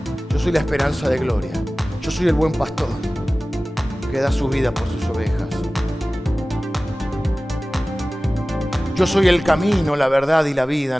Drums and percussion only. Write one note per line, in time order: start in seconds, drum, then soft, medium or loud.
0.06 closed hi-hat loud
0.18 closed hi-hat soft
0.31 kick loud
0.31 closed hi-hat medium
0.43 closed hi-hat soft
0.55 closed hi-hat medium
0.68 closed hi-hat soft
0.80 kick loud
0.80 clap loud
0.80 closed hi-hat medium
0.93 closed hi-hat soft
1.05 closed hi-hat medium
1.05 high conga medium
1.17 closed hi-hat soft
1.30 kick loud
1.30 closed hi-hat medium
1.42 closed hi-hat soft
1.55 closed hi-hat medium
1.55 high conga medium
1.67 closed hi-hat soft
1.79 kick loud
1.79 clap loud
1.79 closed hi-hat medium
1.92 closed hi-hat soft
2.04 closed hi-hat medium
2.17 closed hi-hat soft
2.29 kick loud
2.29 closed hi-hat medium
2.41 closed hi-hat soft
2.54 closed hi-hat medium
2.66 closed hi-hat soft
2.79 kick loud
2.79 clap loud
2.79 closed hi-hat medium
2.91 closed hi-hat soft
3.03 closed hi-hat medium
3.03 high conga medium
3.16 closed hi-hat soft
3.28 kick loud
3.28 closed hi-hat medium
3.41 closed hi-hat soft
3.53 closed hi-hat medium
3.65 closed hi-hat soft
3.78 kick loud
3.78 clap loud
3.78 closed hi-hat medium
3.90 closed hi-hat soft
3.90 high conga medium
4.02 closed hi-hat medium
4.15 closed hi-hat soft
4.27 kick loud
4.27 closed hi-hat medium
4.40 closed hi-hat soft
4.52 closed hi-hat medium
4.65 closed hi-hat soft
4.77 kick loud
4.77 clap loud
4.77 closed hi-hat medium
4.89 closed hi-hat soft
5.02 closed hi-hat medium
5.02 high conga medium
5.14 closed hi-hat soft
5.27 kick loud
5.27 closed hi-hat medium
5.39 closed hi-hat soft
5.51 closed hi-hat medium
5.51 high conga medium
5.64 closed hi-hat soft
5.76 kick loud
5.76 clap loud
5.76 closed hi-hat medium
5.88 closed hi-hat soft
6.01 closed hi-hat medium
6.13 closed hi-hat soft
6.26 kick loud
6.26 closed hi-hat medium
6.38 closed hi-hat soft
6.50 closed hi-hat medium
6.63 closed hi-hat soft
6.75 kick loud
6.75 clap loud
6.75 closed hi-hat medium
6.88 closed hi-hat soft
7.00 closed hi-hat medium
7.00 high conga medium
7.12 closed hi-hat soft
7.25 kick loud
7.25 closed hi-hat medium
7.37 closed hi-hat soft
7.50 closed hi-hat medium
7.62 closed hi-hat soft
7.74 kick loud
7.74 clap loud
7.74 closed hi-hat medium
7.87 closed hi-hat soft
7.87 high conga medium
7.99 closed hi-hat medium
8.12 closed hi-hat soft
8.24 kick loud
8.24 closed hi-hat medium
8.36 closed hi-hat soft
8.49 closed hi-hat medium
8.61 closed hi-hat soft
8.73 kick loud
8.73 clap loud
8.73 closed hi-hat medium
8.86 closed hi-hat soft
8.98 closed hi-hat medium
8.98 high conga medium
9.11 closed hi-hat soft
9.23 kick loud
9.23 closed hi-hat medium
9.35 closed hi-hat soft
9.48 closed hi-hat medium
9.48 high conga medium
9.60 closed hi-hat soft
9.73 kick loud
9.73 clap loud
9.73 closed hi-hat medium
9.85 closed hi-hat soft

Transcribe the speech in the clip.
Yo soy la esperanza de gloria. Yo soy el buen pastor que da su vida por sus ovejas. Yo soy el camino, la verdad y la vida.